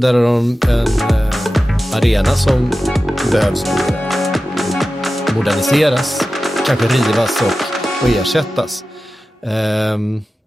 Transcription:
0.63 F#1 C#3 F#3 C#4, kick, clap, closed hi-hat, riser
0.86 cross-stick, open hi-hat
0.99 C#4 F#4 C#5, clap, closed hi-hat
1.09 kick, closed hi-hat
1.33 clap, open hi-hat
1.46 cross-stick, closed hi-hat
1.56 kick, clap, closed hi-hat
1.69 G#1
1.79 open hi-hat
1.92 closed hi-hat
2.02 kick, closed hi-hat
2.26 F#1, clap, open hi-hat
2.39 closed hi-hat
2.49 F#1, kick, clap, closed hi-hat
2.72 cross-stick, open hi-hat
2.85 F#1 C#4 F#4 C#5, closed hi-hat
2.95 kick, closed hi-hat
3.09 cross-stick
3.19 clap, open hi-hat
3.32 F#1, cross-stick, closed hi-hat
3.42 kick, clap, closed hi-hat
3.65 C#4 F#4 C#5, open hi-hat
3.78 F#1, clap, open hi-hat
3.88 kick, closed hi-hat
4.12 clap, open hi-hat
4.25 closed hi-hat
4.35 F#1, kick, clap, closed hi-hat
4.58 clap, open hi-hat
4.71 C#4 F#4 C#5, closed hi-hat
4.82 kick, clap, closed hi-hat
5.05 clap, open hi-hat
5.18 closed hi-hat
5.28 kick, clap, closed hi-hat
5.41 G#1
5.51 clap, open hi-hat
5.64 C#4 F#4 C#5, closed hi-hat
5.75 kick, clap, closed hi-hat
5.98 F#1, clap, open hi-hat
6.11 closed hi-hat
6.21 F#1, kick, clap, closed hi-hat
6.34 clap
6.44 clap, open hi-hat
6.57 F#1 C#4 F#4 C#5, clap, closed hi-hat
6.68 kick, clap, closed hi-hat
6.81 clap
6.91 clap, open hi-hat
7.04 F#1 C#4 F#4 C#5, clap, closed hi-hat
7.14 C#4 F#4 C#5, kick, clap, closed hi-hat
7.27 F#1, clap
7.37 C#4 F#4 C#5, clap, open hi-hat
7.50 clap, open hi-hat
7.61 C#4 F#4 C#5, kick, clap
7.74 clap
7.84 F#1 F#3 C#4 F#4 C#5, kick, crash

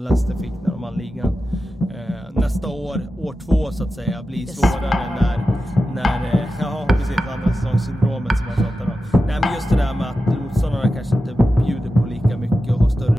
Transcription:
0.11 taiko, taiko high
0.28 taiko high
0.39 taiko high
0.56 taiko high
0.68 taiko high
0.84 taiko high
0.96 taiko high
1.13 taiko high
1.24 taiko, taiko high
1.41 taiko high
1.53 taiko high
1.70 taiko high
1.81 taiko high
1.99 taiko high
2.09 taiko high
2.37 taiko, taiko high
2.55 taiko high
2.67 taiko high
2.84 taiko high
2.95 taiko high
3.12 taiko high
3.23 taiko high
3.41 taiko high
3.51 taiko, taiko high
3.69 taiko high
3.80 taiko high
3.97 taiko high
4.08 taiko high
4.24 taiko high
4.37 taiko high
4.54 taiko high
4.63 taiko rim, taiko, taiko high
4.82 taiko high
4.92 taiko rim, taiko high
5.11 taiko high
5.20 taiko, taiko low-mid, taiko high
5.37 taiko low-mid
5.48 taiko low-mid, taiko high
5.66 taiko high
5.77 taiko low-mid, taiko high
5.94 taiko high
6.05 taiko rim, taiko, taiko high
6.22 taiko high
6.33 taiko low-mid, taiko high
6.61 taiko high
6.78 taiko high
6.89 taiko rim, taiko, taiko high
7.06 taiko high
7.18 taiko rim, taiko high
7.35 taiko high
7.46 taiko, taiko mid, taiko high
7.62 taiko mid, taiko high
7.74 taiko mid, taiko high
7.92 taiko high
8.02 taiko mid, taiko high
8.20 taiko high
8.30 taiko rim, taiko, taiko high
8.48 taiko high
8.58 taiko mid, taiko high
8.87 taiko high
9.04 taiko high
9.14 taiko, taiko low-mid, taiko high
9.33 taiko high
9.43 taiko rim, taiko high
9.60 taiko high
9.71 taiko, taiko low-mid, taiko high
9.88 taiko high
10.00 taiko high
10.16 taiko low-mid, taiko high
10.27 taiko low-mid, taiko high
10.44 taiko high
10.56 taiko, taiko low-mid, taiko high
10.72 taiko low-mid, taiko high
10.84 taiko low-mid, taiko high
11.12 taiko low-mid, taiko high
11.29 taiko high
11.40 taiko, taiko low-mid, taiko mid, taiko high
11.57 taiko low-mid, taiko mid, taiko high
11.68 taiko high
11.85 taiko high
11.96 taiko low-mid, taiko mid, taiko high
12.13 taiko high
12.24 taiko low-mid, taiko mid, taiko high
12.41 taiko high
12.52 taiko low-mid, taiko mid, taiko high
12.69 taiko low-mid, taiko mid, taiko high
12.80 taiko, taiko low-mid, taiko mid, taiko high
12.97 taiko low-mid, taiko mid, taiko high
13.08 taiko low-mid, taiko mid

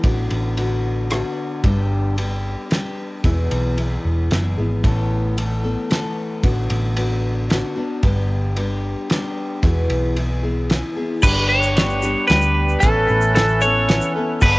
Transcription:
0.03 A1 A2 D3 B3 D4 F#4, kick, ride
0.31 A1, ride
0.57 D3 B3 D4 F#4, ride
1.10 D3 B3 D4 F#4, cross-stick, ride
1.64 G1 G2 D3 G3 B3 D4 G4, kick, ride
2.16 G3 B3 D4 G4, ride
2.70 G3 B3 D4 G4, snare, ride
3.24 E1 E2 B2 E3 B3 E4 G#4, kick, ride
3.51 B1, ride
3.77 E3 B3 E4 G#4, ride
4.05 E1
4.30 F#1 E3 B3 E4 G#4, snare, ride
4.58 G#1 E3 B3 E4 G#4
4.83 A1 A2 E3 A3 B3 A4, kick, ride
5.37 E3 A3 B3 A4, ride
5.64 A3 B3 A4
5.90 E3 A3 B3 A4, snare, ride
6.43 A1 A2 D3 B3 D4 F#4, kick, ride
6.70 A1, ride
6.96 D3 B3 D4 F#4, ride
7.49 D3 B3 D4 F#4, snare, ride
7.76 B3 D4 F#4
8.03 G1 G2 D3 G3 B3 D4 G4, kick, ride
8.56 G3 B3 D4 G4, ride
9.10 G3 B3 D4 G4, snare, ride
9.62 E1 E2 B2 E3 B3 E4 G#4, kick, ride
9.90 B1, ride
10.16 E3 B3 E4 G#4, ride
10.43 E3 B3 E4 G#4
10.70 E3 B3 E4 G#4, snare, ride
10.96 E3 B3 E4 G#4
11.22 G1 G2 D3 G3 B3 D4 G4 B4, kick, crash, shaker
11.49 C#5, shaker
11.63 shaker
11.77 G3 B3 D4 G4, snare, closed hi-hat
11.90 shaker
12.02 G3 B3 D4 G4, shaker
12.28 D2 G3 B3 D4 B4, snare, closed hi-hat
12.32 G4
12.42 shaker
12.69 shaker
12.80 A1 A2 E3 B3 C#4 E4 A4 B4, kick, closed hi-hat, shaker
12.84 A4
13.08 A1, shaker
13.21 shaker
13.35 E3 B3 C#4 A4, snare, closed hi-hat
13.48 shaker
13.61 B3 C#4 A4 C#5, shaker
13.89 E3 B3 C#4 A4, snare, closed hi-hat
14.01 shaker
14.16 B3 C#4 A4
14.41 G1 G2 D3 G3 B3 D4 G4 B4, kick, crash, shaker

